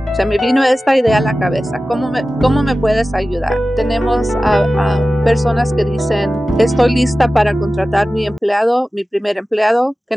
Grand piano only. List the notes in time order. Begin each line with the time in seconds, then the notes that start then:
Already playing: B2 C3 E3 G3 E4 G4 C5 D5
0.07 E5
0.39 A4 F#5
0.43 C5
1.06 D2 B2 C3 E3 F#3
1.41 F#4
1.66 E4
1.93 D4
2.19 C4
2.37 D3 G3
2.45 A3
2.49 B3
3.50 B4
3.79 D4
4.01 F#4
4.16 A3
4.29 A4
4.52 B4
4.74 G4
4.99 B4
5.22 A4
5.48 G4
5.71 F#4
5.98 E4
6.23 D4
6.48 F3 A3 C4 E4
7.53 F4
8.01 A4